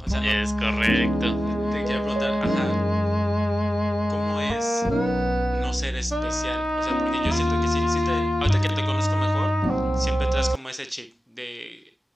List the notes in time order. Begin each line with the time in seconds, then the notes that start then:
0.07 C#2
0.11 G#3
0.86 E3 G#3 B3 C#4 D#4
1.24 E4
1.54 G#4
1.84 B4
2.16 C#5
2.43 F#2 E3 G#3 A#3 C#4
2.48 D#4
4.49 A#3, muted upright bass stroke
4.82 B1 F#3 A#4
4.87 B3 C#4
4.93 D#4
6.12 D#4
6.89 B3 C#4 D#4 F4
7.25 D#2
7.32 F4
8.45 G2
8.50 D#4
9.62 C2 A#2 F#3 C4 D#4
9.67 C4 F#4